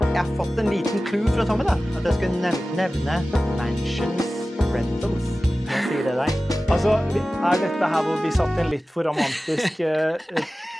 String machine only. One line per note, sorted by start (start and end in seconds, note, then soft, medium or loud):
0.01 6.65 C#3 medium
0.01 6.65 B3 medium
0.01 6.64 D#4 medium
0.01 6.64 F4 medium
0.01 6.64 A#4 medium
6.68 8.71 F#4 medium
6.68 8.71 D#5 medium
6.68 8.71 A#5 medium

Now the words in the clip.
Jeg har fått en liten clue fra Tommy, da. At jeg skulle nev nevne Mansions Rentals. Hva sier det deg? Altså, er dette her hvor vi satt en litt for romantisk eh, eh,